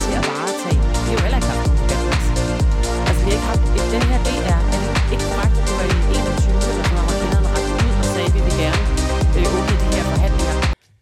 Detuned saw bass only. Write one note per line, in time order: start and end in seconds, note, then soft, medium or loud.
0.11 0.21 G1 medium
0.71 0.92 A#1 medium
0.94 1.15 A#1 loud
1.18 1.39 A#1 loud
1.41 1.51 A#1 medium
1.53 1.63 A#1 loud
1.65 1.86 A#1 loud
1.89 2.10 A#1 loud
2.12 2.34 A#1 loud
2.36 2.45 A#1 loud
2.48 2.57 A#1 loud
2.60 2.81 A#1 loud
2.83 3.04 A#1 loud
3.07 3.28 A#1 loud
3.30 3.40 A#1 medium
3.42 3.52 A#1 loud
3.54 3.75 A#1 medium
3.78 3.99 A#1 loud
4.01 4.23 A#1 loud
4.25 4.34 A#1 loud
4.37 4.46 A#1 loud
4.49 4.70 G1 medium
4.72 4.93 G1 medium
4.96 5.17 G1 loud
5.19 5.29 G1 loud
5.31 5.41 G1 loud
5.43 5.64 G1 loud
5.67 5.88 G1 loud
5.90 6.12 G1 loud
6.14 6.23 G1 loud
6.26 6.35 G1 loud
6.38 6.59 G1 loud
6.61 6.82 G1 loud
6.85 7.06 G1 loud
7.08 7.18 G1 loud
7.20 7.30 G1 loud
7.32 7.53 G1 loud
7.56 7.77 G1 loud
7.79 8.01 G2 loud
8.03 8.12 G2 medium
8.15 8.24 G2 loud
8.27 8.48 C2 loud
8.50 8.71 C2 loud
8.74 8.95 C2 loud
8.97 9.07 C2 loud
9.09 9.19 C2 loud
9.21 9.42 C2 loud
9.45 9.66 C2 medium
9.68 9.90 C2 loud
9.92 10.01 C2 medium
10.04 10.13 C2 loud
10.16 10.37 C2 loud
10.39 10.60 C2 loud
10.63 10.73 C2 loud